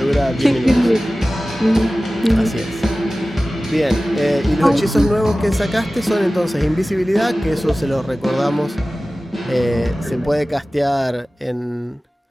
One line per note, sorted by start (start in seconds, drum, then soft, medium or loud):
0.13 kick loud
0.13 ride loud
0.13 tambourine soft
0.41 ride medium
0.41 tambourine medium
0.67 kick loud
0.67 snare loud
0.67 ride loud
0.67 tambourine medium
0.95 ride medium
0.95 tambourine medium
1.21 kick loud
1.21 tambourine medium
1.21 crash loud
1.48 ride medium
1.48 tambourine medium
1.75 kick loud
1.75 snare loud
1.75 ride loud
1.75 tambourine loud
2.03 ride medium
2.03 tambourine soft
2.29 kick loud
2.29 ride loud
2.29 tambourine soft
2.58 ride medium
2.58 tambourine medium
2.83 kick loud
2.83 snare loud
2.83 ride loud
2.83 tambourine medium
3.10 ride medium
3.10 tambourine medium
3.37 kick loud
3.37 ride loud
3.37 tambourine medium
3.64 ride medium
3.64 tambourine medium
3.90 kick loud
3.90 snare loud
3.90 ride loud
3.90 tambourine loud
4.18 ride medium
4.18 tambourine soft
4.45 kick loud
4.45 snare medium
4.45 tambourine soft
4.72 high tom medium
4.72 tambourine medium
4.85 high tom medium
4.97 kick loud
4.97 mid tom medium
4.97 tambourine medium
5.25 floor tom loud
5.25 tambourine medium
5.39 floor tom medium
5.52 kick loud
5.52 crash loud
6.07 snare loud
6.07 open hi-hat medium
6.61 kick loud
6.61 open hi-hat medium
7.15 snare loud
7.15 open hi-hat soft
7.42 kick medium
7.68 kick loud
7.68 open hi-hat medium
8.24 snare loud
8.24 open hi-hat medium
8.78 kick loud
8.78 open hi-hat medium
9.33 snare medium
9.45 high tom medium
9.59 mid tom medium
9.73 floor tom medium
9.86 kick loud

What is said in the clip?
dura 10 Sí, minutos. sí. Así es. Bien, eh, y los hechizos nuevos que sacaste son entonces invisibilidad, que eso se lo recordamos. eh, se puede castear en.